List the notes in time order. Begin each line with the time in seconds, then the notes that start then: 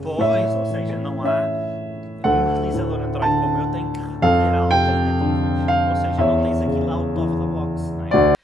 Already playing: F#2 C#3 C#4
0.18 A2 C#5 E5
0.70 E3
1.23 C#4 E5
2.24 D2 A4 F#5
2.74 A2
3.22 D3 A5
4.22 F2 A4 F5
4.71 C3 G5
5.21 D3
5.68 F5
6.18 E2 C#5 E5
6.66 C#3
7.16 E3
8.11 D2 F#4 D5